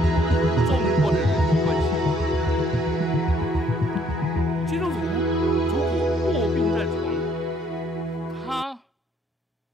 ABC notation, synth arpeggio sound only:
X:1
M:4/4
L:1/16
Q:1/4=111
K:Elyd
V:1 name="Synth arpeggio sound" clef=bass
E,, E,, E,, E, B,, E,, G, D, E,, G,, E,, E, G,, E,, E, D, | E,, E,, E,, E, B,, E,, G, D, E,, G,, E,, B,, B,, G, E,, D, | E,,2 z12 z2 | z16 |]